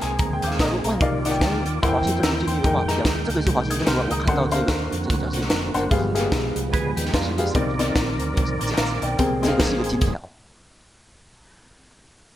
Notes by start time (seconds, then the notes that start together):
Already playing: G#3 A#3 C4 G#4
0.01 C2 G#5, closed hi-hat
0.19 D2 A#5, kick, closed hi-hat
0.33 G5
0.42 D#2 D6 G6, closed hi-hat
0.47 F5
0.51 snare
0.59 A#1 D#5 A#5 D#6, kick, snare, closed hi-hat
0.84 B1 F5 A#5, closed hi-hat
0.99 C2 C3 D#3 D#4 F4 A#4 D5 F5, kick, closed hi-hat
1.25 D#4 A#4 D5 F#5, snare, closed hi-hat
1.30 G5
1.41 D2, kick, snare, closed hi-hat
1.65 D#2, closed hi-hat
1.82 E2 E3 A#3 C4 E4 A#4 C5 F#5 G5, kick, closed hi-hat
1.88 G5
2.05 F2, closed hi-hat
2.23 D#2 A#5 E6, snare, closed hi-hat
2.47 E2 G5 C6, closed hi-hat
2.64 F2 D#3 G#3 A#3 D#4 G#4 A#4 G5, kick, closed hi-hat
2.88 D#4 G#4 A#4 A#5, snare, closed hi-hat
3.05 D#2, kick, snare, closed hi-hat
3.28 D2, closed hi-hat
3.46 C2, kick, closed hi-hat
3.70 D#6 G#6, closed hi-hat
3.78 snare
3.87 C2 C6 F6, snare, closed hi-hat
4.11 C#2 A#5 D#6, closed hi-hat
4.27 D2 D3 A#3 C4 D4 F#4 A#4 C5 F#5, kick, closed hi-hat
4.52 D4 A#4 C5 F5, closed hi-hat
4.68 D#2, kick, snare, closed hi-hat
4.92 F2, closed hi-hat
5.10 D2, kick, closed hi-hat
5.33 C2, closed hi-hat
5.41 snare
5.50 F1, snare, closed hi-hat
5.74 F#1 D4 A#4 C5 F#5, closed hi-hat
5.91 G1 G2 F3 G3 G#3 B3 G4 G#4 F5, kick, closed hi-hat
6.15 A#3 G4 G#4 F5, snare, closed hi-hat
6.20 B3
6.32 B1, kick, snare, closed hi-hat
6.56 C2, closed hi-hat
6.73 D2 G#4 B4, kick, closed hi-hat
6.96 D#2 G4, closed hi-hat
7.05 snare
7.14 F2 D4 F4, kick, snare, closed hi-hat
7.38 B3 G4 G#4 F5, closed hi-hat
7.55 C2 C3 D#3 C4 D#4 A#4 D5, kick, closed hi-hat
7.79 C4 D#4 A#4 D5, snare, closed hi-hat
7.96 A#1, kick, snare, closed hi-hat
8.20 D2, closed hi-hat
8.37 C2, kick, closed hi-hat
8.61 A#1, closed hi-hat
8.69 snare
8.77 A#1 F5 A#5, snare, closed hi-hat
9.02 B1 D5 G5, closed hi-hat
9.18 C2 C3 G#3 A#3 C4 G#4 A#4 G5, kick, closed hi-hat
9.43 C4 G#4 A#4 D#5, snare, closed hi-hat
9.48 F5
9.59 A#1, kick, snare, closed hi-hat
9.84 G#1, closed hi-hat
10.01 G1, kick, closed hi-hat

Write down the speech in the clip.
假如万从华信真如建立的话，表示这个是华信真如啊。我看到这个这个假设，这个是这个是镭射笔，镭射笔没有什么价值。这个是一个金条，